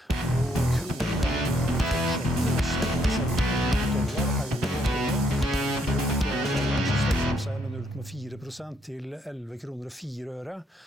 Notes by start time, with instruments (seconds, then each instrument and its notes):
0.10 picked electric bass E1, distorted electric guitar E2 B2, kick, open hi-hat
0.22 picked electric bass E1, distorted electric guitar E2 B2
0.55 picked electric bass E1, distorted electric guitar E2 B2, open hi-hat
0.90 muted picked electric bass stroke, muted distorted electric guitar stroke
1.00 picked electric bass A1, distorted electric guitar A2 E3, snare, open hi-hat
1.12 picked electric bass E1, distorted electric guitar E2 B2
1.23 picked electric bass D2, distorted electric guitar D3 A3 D4, kick
1.45 picked electric bass E1, distorted electric guitar E2 B2, open hi-hat
1.68 picked electric bass E1, distorted electric guitar E2 B2
1.80 picked electric bass E2, distorted electric guitar E3 B3 E4, kick
1.91 kick, open hi-hat
2.14 muted distorted electric guitar stroke, muted picked electric bass stroke
2.25 picked electric bass E1, distorted electric guitar E2 B2
2.36 picked electric bass E1, distorted electric guitar E2 B2, open hi-hat
2.47 picked electric bass E1, distorted electric guitar E2 B2
2.59 picked electric bass E1, distorted electric guitar E2 B2 E3, kick
2.82 snare, open hi-hat
2.92 picked electric bass E1, distorted electric guitar E2 B2
3.04 picked electric bass D2, distorted electric guitar D3 A3, kick
3.16 picked electric bass E1, distorted electric guitar E2 B2
3.28 open hi-hat
3.38 picked electric bass B1, distorted electric guitar B2 F#3 B3, kick
3.72 picked electric bass C#2, distorted electric guitar C#3 G#3, kick, open hi-hat
3.83 picked electric bass C#2, distorted electric guitar C#3 G#3
4.07 snare
4.17 picked electric bass C#2, distorted electric guitar C#3 G#3, open hi-hat
4.52 muted picked electric bass stroke, muted distorted electric guitar stroke
4.63 picked electric bass F#2, distorted electric guitar F#3 C#4, snare, open hi-hat
4.74 picked electric bass C#2, distorted electric guitar C#3 G#3
4.85 picked electric bass B2, distorted electric guitar B3 F#4 B4, kick
5.08 picked electric bass C#2, distorted electric guitar C#3 G#3, open hi-hat
5.31 picked electric bass C#2, distorted electric guitar C#3 G#3
5.42 picked electric bass C#3, distorted electric guitar C#4 G#4 C#5, kick
5.54 kick, open hi-hat
5.76 muted picked electric bass stroke, muted distorted electric guitar stroke
5.87 picked electric bass C#2, distorted electric guitar C#3 G#3
5.99 picked electric bass C#2, distorted electric guitar C#3 G#3, open hi-hat
6.10 picked electric bass C#2, distorted electric guitar C#3 G#3
6.21 picked electric bass G2, distorted electric guitar G3 D4, kick
6.32 picked electric bass B2, distorted electric guitar B3 F#4
6.43 picked electric bass C#3, distorted electric guitar C#4 G#4, snare
6.54 picked electric bass C#2, distorted electric guitar C#3 G#3 C#4, snare
6.76 picked electric bass F#2, distorted electric guitar F#3 C#4, high tom
6.87 picked electric bass C#2, distorted electric guitar C#3 G#3 C#4, mid tom
7.11 picked electric bass E1, distorted electric guitar E2 B2 E3, kick, crash